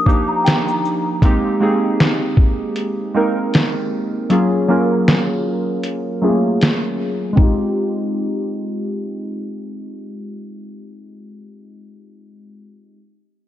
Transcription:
Already playing: synth keys F3 A#3 D4 D#4 G4 A#4
0.06 synth keys F3 A#3 D4 D#4 G4, celesta D6, kick, shaker
0.28 celesta A#5
0.44 celesta G5, snare, closed hi-hat, shaker
0.66 celesta A#5, shaker
0.85 shaker
1.22 synth keys G#3 A#3 C4 D#4 G4, kick, closed hi-hat
1.60 synth keys G#3 A#3 C4 D#4 G#4
2.00 snare, closed hi-hat
2.37 kick
2.76 closed hi-hat
3.14 synth keys G#3 A#3 C4 D#4 A#4
3.54 snare, closed hi-hat
4.30 synth keys F#3 A#3 C#4 F4 G#4, closed hi-hat
4.68 synth keys F#3 A#3 C#4 F4 A#4
5.08 snare, closed hi-hat
5.84 closed hi-hat
6.22 synth keys F#3 A3 C#4 F4 G#4
6.29 synth keys A#3
6.61 snare, closed hi-hat
7.33 synth keys G#3 C4
7.37 synth keys D#4 F4, kick
7.43 synth keys G4

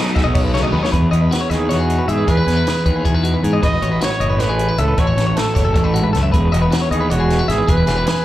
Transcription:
Already playing: overdriven electric guitar B2 F#3 A3 D#4, clean electric guitar B2 F#3 A3 D#4 G#4 D#5
0.15 clean electric guitar A3 E5, kick, snare, ride
0.24 fingered electric bass B1, clean electric guitar D#5
0.34 clean electric guitar B2 C#5, kick, ride
0.44 clean electric guitar B4
0.54 overdriven electric guitar B2 F#3 A3 D#4, clean electric guitar C#3 C#5, snare, ride
0.63 clean electric guitar D#5, high tom
0.72 fingered electric bass D#2, overdriven electric guitar B2 F#3 A3 D#4, clean electric guitar D#3 B4
0.83 clean electric guitar C#5, snare
0.92 fingered electric bass E2, clean electric guitar E2 G#4 B4, kick, closed hi-hat
1.11 fingered electric bass E2, clean electric guitar B3 D#5, closed hi-hat
1.21 clean electric guitar B4
1.31 clean electric guitar E3 F#4, snare, closed hi-hat
1.41 clean electric guitar C#5
1.50 fingered electric bass D#2, clean electric guitar D#4 D#5, trumpet G#4, snare, closed hi-hat
1.60 clean electric guitar B4
1.69 fingered electric bass E2, clean electric guitar B2 C#5, trumpet F#4, snare, closed hi-hat
1.79 clean electric guitar G#4
1.90 clean electric guitar D#4, closed hi-hat
1.99 clean electric guitar B4
2.08 fingered electric bass G#2, clean electric guitar E3 E5, trumpet G#4, closed hi-hat
2.18 clean electric guitar B4
2.27 fingered electric bass E2, clean electric guitar E2 G#4, trumpet B4, kick, closed hi-hat
2.37 clean electric guitar B4
2.47 fingered electric bass E2, clean electric guitar B3 G#4, snare, closed hi-hat
2.57 clean electric guitar B4
2.66 clean electric guitar E3 G#4, snare, closed hi-hat
2.86 fingered electric bass D#2, clean electric guitar D#4 B4, kick, closed hi-hat
2.95 clean electric guitar G#4
3.05 fingered electric bass E2, clean electric guitar B2 G#4, kick, closed hi-hat
3.14 clean electric guitar B4
3.23 clean electric guitar D#4 F#4, closed hi-hat
3.34 clean electric guitar B4
3.43 fingered electric bass G#2, clean electric guitar E3 G#4, closed hi-hat
3.53 clean electric guitar D#5
3.62 fingered electric bass A1, clean electric guitar A2 F#4 B4, trumpet D#5, kick, closed hi-hat
3.82 fingered electric bass A1, clean electric guitar C#4 C#5, closed hi-hat
3.92 clean electric guitar B4
4.01 clean electric guitar E3 F#4, trumpet C#5, snare, closed hi-hat
4.11 clean electric guitar C#5
4.20 fingered electric bass F#1, clean electric guitar E4 D#5, closed hi-hat
4.30 clean electric guitar B4
4.39 fingered electric bass A1, clean electric guitar E3 C#5, trumpet B4, snare, closed hi-hat
4.49 clean electric guitar G#4
4.59 clean electric guitar E4, closed hi-hat
4.68 clean electric guitar B4
4.78 fingered electric bass C#2, clean electric guitar E3 E5, trumpet A4, closed hi-hat
4.88 clean electric guitar B4
4.97 fingered electric bass A1, clean electric guitar A2 F#4 A4, trumpet C#5, kick, closed hi-hat
5.07 clean electric guitar C#5
5.17 fingered electric bass A1, clean electric guitar C#4 A4, snare, closed hi-hat
5.27 clean electric guitar C#5
5.36 clean electric guitar E3 A4, trumpet A4, snare, closed hi-hat
5.55 fingered electric bass F#1, clean electric guitar E4 C#5, kick, snare, closed hi-hat
5.65 clean electric guitar A4
5.74 fingered electric bass A1, clean electric guitar A2 A4, kick, closed hi-hat
5.84 clean electric guitar B4
5.94 clean electric guitar G#2 F#4, closed hi-hat
6.04 clean electric guitar B4
6.13 fingered electric bass C#2, clean electric guitar F#2 A4, snare, closed hi-hat
6.23 clean electric guitar E5
6.32 fingered electric bass E1, clean electric guitar E2 G#4 B4, kick, closed hi-hat
6.52 fingered electric bass E1, clean electric guitar B3 D#5, closed hi-hat
6.62 clean electric guitar B4
6.72 clean electric guitar E3 F#4, snare, closed hi-hat
6.81 clean electric guitar C#5
6.91 fingered electric bass D#2, clean electric guitar D#4 D#5, trumpet G#4, closed hi-hat
7.00 clean electric guitar B4
7.10 fingered electric bass E1, clean electric guitar B2 C#5, trumpet F#4, closed hi-hat
7.20 clean electric guitar G#4
7.30 clean electric guitar D#4, snare, closed hi-hat
7.39 clean electric guitar B4
7.48 fingered electric bass G#1, clean electric guitar E3 E5, trumpet G#4, snare, closed hi-hat
7.58 clean electric guitar B4
7.67 fingered electric bass E1, clean electric guitar E2 G#4, trumpet B4, kick, closed hi-hat
7.77 clean electric guitar B4
7.87 fingered electric bass E1, clean electric guitar B3 G#4, snare, closed hi-hat
7.97 clean electric guitar B4
8.06 clean electric guitar E3 G#4, snare, closed hi-hat

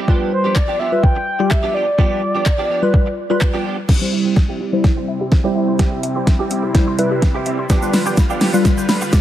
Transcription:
0.07 clean electric guitar F3 B3 D4 G4, synth keys G3 F4 B4, kick
0.32 soft synth lead C5, muted clean electric guitar stroke
0.44 clean electric guitar F3 B3 D4 G4
0.56 soft synth lead D5, muted clean electric guitar stroke, kick, clap
0.68 clean electric guitar F3 B3 D4 G4
0.79 clean electric guitar F3 B3 D4 G4, soft synth lead E5
0.92 synth keys G3 F4 B4, muted clean electric guitar stroke
1.03 soft synth lead G5, muted clean electric guitar stroke, kick
1.15 muted clean electric guitar stroke
1.39 synth keys G3 F4 G4, muted clean electric guitar stroke
1.50 soft synth lead E5, muted clean electric guitar stroke, kick, clap
1.63 clean electric guitar F3 B3 D4 G4
1.74 clean electric guitar F3 B3 D4 G4, soft synth lead D5
1.87 muted clean electric guitar stroke
1.98 clean electric guitar F3 B3 D4 G4, synth keys G3 F4 D5, kick
2.22 muted clean electric guitar stroke
2.35 clean electric guitar F3 B3 D4 G4
2.46 muted clean electric guitar stroke, kick, clap
2.58 clean electric guitar F3 B3 D4 G4
2.69 clean electric guitar F3 B3 D4 G4
2.82 synth keys G3 F4 B4, muted clean electric guitar stroke
2.94 muted clean electric guitar stroke, kick
3.06 muted clean electric guitar stroke
3.30 synth keys G3 F4 B4, muted clean electric guitar stroke
3.41 muted clean electric guitar stroke, kick, clap
3.54 clean electric guitar F3 B3 D4 G4
3.65 clean electric guitar F3 B3 D4 G4
3.77 muted clean electric guitar stroke
3.88 supersaw synth C3 G3 C4 E4, clean electric guitar G3 C4 E4 G4, synth arpeggio sound C4, synth keys E4 C5, kick, snare, crash
4.01 synth keys G3 E4 C5, synth arpeggio sound G4
4.12 synth arpeggio sound E5, muted clean electric guitar stroke
4.25 clean electric guitar G3 C4 E4 G4, synth arpeggio sound C6
4.36 synth arpeggio sound E5, muted clean electric guitar stroke, kick, snare
4.48 clean electric guitar G3 C4 E4 G4, synth arpeggio sound G4
4.60 clean electric guitar G3 C4 E4 G4, synth arpeggio sound C4
4.73 synth keys G3 E4 C5, synth arpeggio sound G4, muted clean electric guitar stroke
4.84 muted clean electric guitar stroke, kick, snare
4.96 synth arpeggio sound C6, muted clean electric guitar stroke
5.08 synth arpeggio sound E5
5.20 synth arpeggio sound G4, muted clean electric guitar stroke
5.31 synth arpeggio sound C4, muted clean electric guitar stroke, kick, snare
5.44 synth keys G3 E4 C5, clean electric guitar G3 C4 E4 G4, synth arpeggio sound G4
5.55 clean electric guitar G3 C4 E4 G4, synth arpeggio sound E5
5.68 synth arpeggio sound C6, muted clean electric guitar stroke
5.79 clean electric guitar G3 C4 E4 G4, synth arpeggio sound C4, kick, snare, closed hi-hat
5.92 synth arpeggio sound G4
6.03 synth arpeggio sound E5, muted clean electric guitar stroke, closed hi-hat
6.15 clean electric guitar G3 C4 E4 G4, synth arpeggio sound C6
6.27 synth arpeggio sound E5, muted clean electric guitar stroke, kick, snare, closed hi-hat
6.39 clean electric guitar G3 C4 E4 G4, synth arpeggio sound G4
6.50 clean electric guitar G3 C4 E4 G4, synth arpeggio sound C4, closed hi-hat
6.63 synth keys E4 C5, synth arpeggio sound G4, muted clean electric guitar stroke
6.74 synth keys G3 E4 C5, muted clean electric guitar stroke, kick, snare, closed hi-hat
6.87 synth arpeggio sound C6, muted clean electric guitar stroke
6.98 synth keys G3 E4 B4, synth arpeggio sound E5, closed hi-hat
7.11 synth arpeggio sound G4, muted clean electric guitar stroke
7.22 synth arpeggio sound C4, muted clean electric guitar stroke, kick, snare, closed hi-hat
7.34 clean electric guitar G3 C4 E4 G4, synth arpeggio sound G4
7.46 clean electric guitar G3 C4 E4 G4, synth arpeggio sound E5, closed hi-hat
7.58 synth arpeggio sound C6, muted clean electric guitar stroke
7.69 supersaw synth D3 F4 B4, clean electric guitar F3 B3 D4 G4, synth keys F4 B4, synth arpeggio sound G4, kick, snare, closed hi-hat, shaker
7.82 synth keys G3 F4 B4, synth arpeggio sound F5, shaker
7.93 synth arpeggio sound B5, muted clean electric guitar stroke, snare, open hi-hat, shaker
8.06 clean electric guitar F3 B3 D4 G4, synth arpeggio sound G6, shaker
8.17 synth arpeggio sound B5, muted clean electric guitar stroke, kick, snare, closed hi-hat, shaker
8.30 clean electric guitar F3 B3 D4 G4, synth arpeggio sound F5, shaker
8.41 clean electric guitar F3 B3 D4 G4, synth arpeggio sound G4, snare, open hi-hat, shaker
8.53 synth keys G3 F4 B4, synth arpeggio sound F5, muted clean electric guitar stroke, shaker
8.65 muted clean electric guitar stroke, kick, snare, closed hi-hat, shaker
8.77 synth arpeggio sound G6, muted clean electric guitar stroke, shaker
8.89 synth arpeggio sound B5, snare, open hi-hat, shaker
9.01 synth arpeggio sound F5, muted clean electric guitar stroke, shaker
9.12 synth arpeggio sound G4, muted clean electric guitar stroke, kick, snare, closed hi-hat, shaker

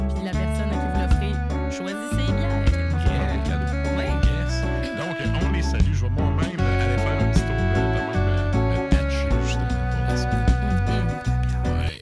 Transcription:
Already playing: fingered electric bass C#2, grand piano G4 A4 C#5
0.15 clean electric guitar G3 C#4 E4 A4, closed hi-hat
0.33 fingered electric bass D2, clean electric guitar D3, tenor saxophone A3, closed hi-hat
0.55 closed hi-hat
0.70 clean electric guitar A3 C#4 F#4 A4, tenor saxophone B3, grand piano D4 F#4 C#5, closed hi-hat
0.94 fingered electric bass C#2, clean electric guitar C#3 A3 C#4 F#4 A4, closed hi-hat
1.11 fingered electric bass D2, clean electric guitar D3, kick, cross-stick, closed hi-hat
1.33 closed hi-hat
1.49 clean electric guitar A3 C#4 F#4 A4, grand piano D4 F#4 C#5, closed hi-hat
1.54 tenor saxophone C#4
1.72 closed hi-hat
1.88 closed hi-hat
1.92 tenor saxophone D4
2.12 fingered electric bass A1, clean electric guitar A2, cross-stick, closed hi-hat
2.27 fingered electric bass G1, clean electric guitar G2 G3 C#4 E4 A4, grand piano G4 A4 C#5, closed hi-hat
2.32 tenor saxophone C#4
2.50 clean electric guitar G3 C#4 E4 A4, closed hi-hat
2.67 fingered electric bass E2, clean electric guitar E3, kick, cross-stick, closed hi-hat
2.72 tenor saxophone C#4
2.90 tenor saxophone B3, closed hi-hat
3.05 fingered electric bass C#2, clean electric guitar C#3 G3 C#4 E4 A4, grand piano G4 A4 C#5, kick, closed hi-hat
3.29 clean electric guitar G3 C#4 E4 A4, tenor saxophone A3, closed hi-hat
3.45 fingered electric bass D2, clean electric guitar D3, closed hi-hat
3.49 tenor saxophone B3
3.67 closed hi-hat
3.72 tenor saxophone C#4
3.83 clean electric guitar A3 C#4 F#4 A4, grand piano D4 F#4 C#5, closed hi-hat
4.06 fingered electric bass C#2, clean electric guitar C#3 A3 C#4 F#4 A4, closed hi-hat
4.10 tenor saxophone D4
4.23 fingered electric bass B1, clean electric guitar B2, kick, cross-stick, closed hi-hat
4.46 tenor saxophone E4, closed hi-hat
4.62 clean electric guitar A3 C#4 F#4 A4, grand piano D4 F#4 C#5, tenor saxophone E4, closed hi-hat
4.85 closed hi-hat
5.01 closed hi-hat
5.24 fingered electric bass A1, clean electric guitar A2, cross-stick, closed hi-hat
5.40 fingered electric bass C#2, clean electric guitar C#3 G3 C#4 E4 A4, grand piano C#4 G4 A4, closed hi-hat
5.63 clean electric guitar G3 C#4 E4 A4, closed hi-hat
5.80 fingered electric bass F#1, clean electric guitar F#2, kick, snare
6.18 fingered electric bass F1, clean electric guitar F2 G3 C#4 E4 A4, grand piano C#4 G4 A4, mid tom
6.40 clean electric guitar G3 C#4 E4 A4, snare
6.58 fingered electric bass F#1, clean electric guitar F#2, tenor saxophone C#4 F#4, crash
6.80 closed hi-hat
6.96 clean electric guitar A3 C#4 F#4 A4, tenor saxophone E4, grand piano F#4 A4 C#5, closed hi-hat
7.20 fingered electric bass A1, clean electric guitar A2 A3 C#4 F#4 A4, closed hi-hat
7.36 fingered electric bass A1, clean electric guitar A2, tenor saxophone E4 F#4, kick, snare, closed hi-hat
7.58 fingered electric bass F#1, clean electric guitar F#2, closed hi-hat
7.74 fingered electric bass A1, clean electric guitar A2 A3 C#4 F#4 A4, grand piano F#4 A4 C#5, closed hi-hat
7.97 clean electric guitar A3 C#4 F#4 A4, closed hi-hat
8.13 fingered electric bass F#1, clean electric guitar F#2, tenor saxophone D4 F#4, closed hi-hat
8.37 closed hi-hat
8.53 fingered electric bass A1, clean electric guitar A2 A3 C#4 F#4 A4, tenor saxophone C#4, grand piano F#4 A4 C#5, closed hi-hat
8.75 clean electric guitar A3 C#4 F#4 A4, closed hi-hat
8.91 fingered electric bass C#2, clean electric guitar C#3, tenor saxophone C#4, kick, snare, closed hi-hat
9.15 closed hi-hat
9.30 fingered electric bass A#1, clean electric guitar A#2 A3 C#4 F#4 A4, tenor saxophone B3, grand piano F#4 A4 C#5, kick, closed hi-hat
9.53 clean electric guitar A3 C#4 F#4 A4, closed hi-hat
9.70 fingered electric bass B1, clean electric guitar B2, closed hi-hat
9.92 closed hi-hat
10.08 clean electric guitar B3 D4 F#4 B4, grand piano F#4 B4 D5, closed hi-hat
10.31 fingered electric bass A1, clean electric guitar A2 B3 D4 F#4 B4, closed hi-hat
10.48 fingered electric bass B1, clean electric guitar B2, kick, snare, closed hi-hat
10.70 fingered electric bass F#1, clean electric guitar F#2, closed hi-hat
10.86 fingered electric bass A1, clean electric guitar A2 B3 D4 F#4 B4, grand piano F#4 B4 D5, closed hi-hat
11.09 clean electric guitar B3 D4 F#4 B4, closed hi-hat
11.24 fingered electric bass B1, clean electric guitar B2, closed hi-hat
11.49 closed hi-hat
11.63 fingered electric bass E1, clean electric guitar E2 B3 D4 F#4 B4, grand piano F#4 B4 D5, closed hi-hat

